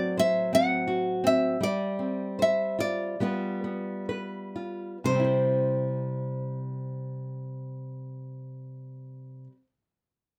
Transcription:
nylon-string guitar
Already playing: A2 F#3 C4 F#4 D5
0.17 C5 E5
0.53 C4 F#5
0.87 F#4
1.24 C4 E5
1.60 G3 D5
1.99 C4
2.39 C5 E5
2.79 F4 D5
3.20 G3 B3 F4 B4
3.64 B3
4.09 B4
4.56 F4
5.04 C3 C5
5.09 G3
5.14 C4
5.20 E4
5.24 C5

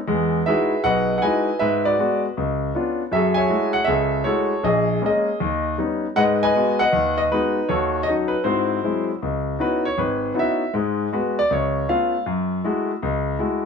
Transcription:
grand piano
0.07 E2 G#3
0.46 G#3 D#4 E4 F#4 G#4 B4 E5
0.84 B1 B4 D#5 F#5
1.18 F#5
1.22 G#3 D#4 E4 F#4 B4 D#5 G#5
1.59 G#2 B4 E5
1.85 F#4 B4 D5
1.99 G#3 B3 F#4
2.37 C#2
2.75 B3 C#4 D4 F4
3.11 F#2 F#3 G#4 A4 E5
3.34 C#5 E5 G#5
3.49 G#3 A3 E4 F#4
3.73 F#5
3.84 C#2 G#4 A4 E5
4.24 G#3 A3 E4 F#4 A4 C#5
4.63 A#1 G#4 D#5
5.02 G#3 A#3 C#4
5.06 G#4 D#5
5.40 D#2
5.78 G3 B3 C#4 D#4
6.16 G#2 G#3 B4 D#5 F#5
6.43 B4 D#5 G#5
6.55 G#3 B3 F#4
6.79 B4 D#5 F#5
6.93 D#2
7.18 D#5
7.32 G#3 B3 D#4 F#4 B4
7.69 D#2 F#4 A4 C#5
8.03 D#5
8.08 F#3 C#4 D#4
8.28 B4
8.44 G#2 C4 E4 F#4 C5
8.84 F#3 G#3 C4 E4
9.22 C#2
9.59 B3 C#4 D#4 E4 F#4 B4
9.85 C#5
9.98 G#1 B4
10.34 B3 C#4 D#4 E4 F#4
10.39 E5
10.74 G#2 G#3
11.12 G#3 B3 F#4 B4
11.39 D5
11.50 C#2 C#5
11.88 A3 B3 C#4 F4 F5
12.26 F#2
12.64 G#3 A3 E4 F#4
13.02 C#2
13.39 G#3 A3 E4 F#4

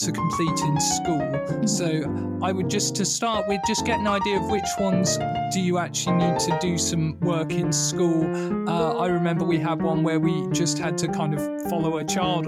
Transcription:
grand piano
Already playing: A#2 G#3 D4
0.18 C6
0.33 C#6
0.47 D#3 F#3 C#4 C6
0.62 A#5
0.76 G#5
0.91 F#5
1.05 F5
1.20 D#5
1.34 C#5
1.49 D3 F3 C4 C5
2.05 G2 F3 B3
2.61 C3 D#3 A#3
3.34 D#5
3.50 G5
3.63 A#5
3.78 F2 D#3 A3 A5
3.92 A#5
4.07 D6
4.21 A#5
4.31 F2 G#5
4.36 D#3 A3 A5
4.49 G5
4.63 F5
4.78 E5
4.92 A#2 D3 A3 D5
5.07 D#5
5.20 F5
5.35 F5
6.06 C3 D#3 A#3 C5 D#5 G5 C6
6.21 G4 C5 D#5 G5
6.36 A4 A5
6.50 A#4 D#5 G5 A#5
6.64 F2 D#3 A3
7.22 D3 D4
7.50 F3 F4
7.63 D3 D4
7.92 F3 F4
8.21 F3 F4
8.50 G#3 G#4
8.79 A#3 A#4
9.08 F4 F5
9.36 F#3 F#4
9.51 D#3 D#4
9.80 F#3 F#4
9.94 D#3 D#4
10.23 F#3 F#4
10.51 D3 D4
10.80 F3 F4
11.08 G3 G4
11.36 D4 D5
11.65 G3 G4
11.79 D#3 D#4
12.08 G3 G4
12.22 D#3 D#4

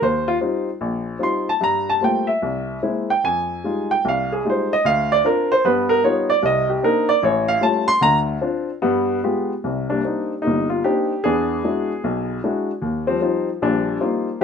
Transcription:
grand piano
0.02 D#2 C5
0.28 F4
0.41 G3 C4 D#4
0.81 A#1
1.19 G3 C4 D#4 F4
1.23 C6
1.49 A5
1.61 G2 A#5
1.89 A5
2.01 G3 A3 A#3 C4 F4 G5
2.27 E5
2.42 C2
2.83 G#3 A#3 C4 E4
3.10 G5
3.24 F2 G#5
3.64 G3 G#3 D#4 F4
3.91 G5
4.05 C2 F5
4.32 G#4
4.45 G3 G#3 D#4 F4
4.50 C5
4.73 D#5
4.85 D2 F5
5.12 D5
5.24 C4 D4 F4 A#4
5.52 C5
5.65 G2 B3 B4
5.89 A#4
6.03 G3 B3 D#4 F4 C#5
6.30 D5
6.42 C2 C3 D#5
6.70 G4
6.83 A#3 C4 D4 D#4 A#4
7.09 D5
7.23 A1 C#5
7.48 F5
7.61 G3 A3 C#4 F4 A5
7.88 C6
8.01 D2 D3 A#5
8.41 C4 D4 F4
8.82 G2 B3
9.24 G#3 B3 F4 G4
9.64 C2 C3
9.90 G3 A#3 D4
10.04 A#3 C4 D4 D#4
10.42 G3 A#3 D#4
10.47 G1
10.70 F4
10.84 A#3 C4 D4 D#4 G4
11.24 E2 B3 D4 G#4
11.64 G#3 D4 E4 F#4
12.04 B1
12.44 G#3 D4 E4 F#4
12.82 D#2
13.07 F3 G3 C4
13.21 G3 C4 D#4 F4
13.62 A#1 A#2 F3 G3 D4
14.00 G3 A#3 C4 D#4 F4
14.41 G2

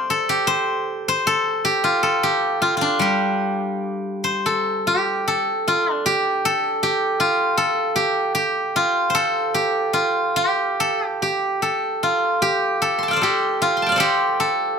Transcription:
guzheng
Already playing: A3 C4 D4 F4 G4 C5 D5 F5 G5 A5 C6
0.10 A4
0.29 G4
0.47 C5
1.08 C5
1.27 A4
1.65 G4
1.84 F4
2.03 A4
2.23 G4
2.62 F4
2.77 F4
2.81 D4
2.99 G3 G4
4.24 C5
4.46 A4
4.87 G4
5.28 A4
5.68 F4
5.93 D4
6.06 G4
6.45 A4
6.83 G4
7.20 F4
7.57 A4
7.96 G4
8.35 G4
8.76 F4
9.10 C5
9.15 A4
9.54 G4
9.93 F4
10.36 G4
10.80 A4
11.06 G4
11.22 G4
11.62 A4
12.03 F4
12.42 G4
12.82 A4
12.99 C6
13.03 A5
13.08 F5 G5
13.13 C5 D5
13.21 G4 A4
13.62 F4
13.77 C6
13.82 A5
13.86 F5 G5
13.92 D5
13.96 G4 A4 C5
14.40 A4

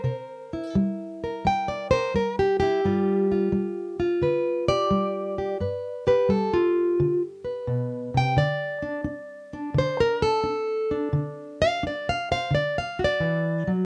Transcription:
steel-string acoustic guitar
Already playing: C5
0.04 C3 A#4
0.53 E4
0.75 G3
1.24 A#4
1.45 G3 G5
1.68 D5
1.91 A#4 C5
2.14 G3 A#4
2.39 G4
2.60 E4 G4
2.85 G2 G3 F4
3.32 F4
3.52 G3
4.00 F4
4.22 D3 B4
4.68 G4 D5
4.91 G3
5.38 G4
5.60 G2 B4
6.07 G4 B4
6.29 G3 A4
6.54 F4
7.00 D3
7.45 B4
7.67 B2
8.14 C3 G5
8.37 D3 D5
8.82 D4
9.04 D4
9.53 D4
9.74 D3 C5
10.00 A#4
10.22 A4
10.44 D4
10.91 D4
11.13 D3
11.62 F#4 F5
11.83 D4 D5
12.09 F5
12.32 C5 F5
12.51 D3 D5
12.78 F5
12.99 F#4
13.04 D5
13.20 E3
13.67 F#3

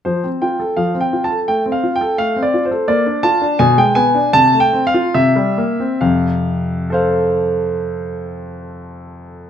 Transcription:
grand piano
0.05 F3 C5
0.24 C4
0.42 F4 G5
0.60 A4
0.77 F3 F5
0.95 C4
1.01 G5
1.13 F4
1.24 A5
1.30 A4
1.48 A3 G5
1.66 C4
1.72 F5
1.84 F4
1.96 G5
2.01 A4
2.18 A3 F5
2.36 C4
2.43 D5
2.54 F4
2.65 C5
2.71 A4
2.88 A#3 D5
3.06 D4
3.23 F4 A5
3.42 D4
3.59 B2 G#5
3.78 G#3 G5
3.95 B3 G#5
4.15 D4
4.33 C3 A5
4.54 A3
4.60 G5
4.73 C4
4.87 F5
4.94 F4
5.14 C3 E5
5.36 G3
5.58 A#3
5.80 C4
6.01 F2 C3 F5
6.90 A4 C5 F5

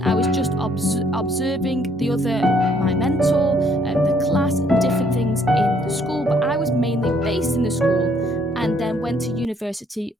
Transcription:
upright piano
0.06 F#2 F#4
0.43 C#3
0.83 F#3
1.21 F#4
1.60 F#3
2.01 C#3
2.43 B1 F#5
2.83 F#2
3.20 D3 D5
3.57 F#4
3.94 D3 D5
4.32 F#2
4.70 B1 E5
5.09 B2
5.47 D3 F#5
5.86 G4
6.26 D3 D5
6.66 B2
7.03 E2 B4
7.43 B2
7.81 E3 C#5
8.23 F#4
8.61 E3 B4
9.07 B2

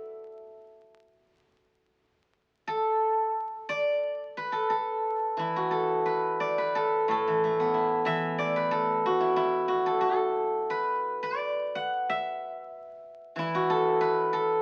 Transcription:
guzheng
Already playing: E4 F#4 A4 B4 D5 E5
2.67 A4
3.69 D5
4.37 B4
4.52 A4
4.70 A4
5.37 E3 E4
5.56 F#4
5.71 A4
6.06 B4
6.40 D5
6.58 B4
6.75 A4
7.08 A2 A4
7.27 E3
7.44 A3
7.60 B3
7.74 E4
8.05 E3 E5
8.38 D5
8.56 B4
8.71 A4
9.06 F#4
9.20 E4
9.36 E4
9.68 F#4
9.86 A4
10.01 A4
10.70 B4
11.23 D5
11.75 F#5
12.09 E5
13.36 E3 E4
13.55 F#4
13.70 A4
14.01 B4
14.33 A4

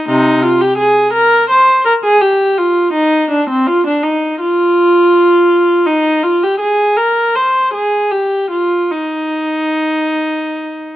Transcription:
viola
0.08 C3 D#4
0.43 F4
0.61 G4
0.78 G#4
1.13 A#4
1.50 C5
1.85 A#4
2.04 G#4
2.21 G4
2.58 F4
2.93 D#4
3.30 D4
3.50 C4
3.67 F4
3.87 D4
4.03 D#4
4.40 F4
5.86 D#4
6.23 F4
6.43 G4
6.60 G#4
6.97 A#4
7.35 C5
7.74 G#4
8.12 G4
8.51 F4
8.91 D#4

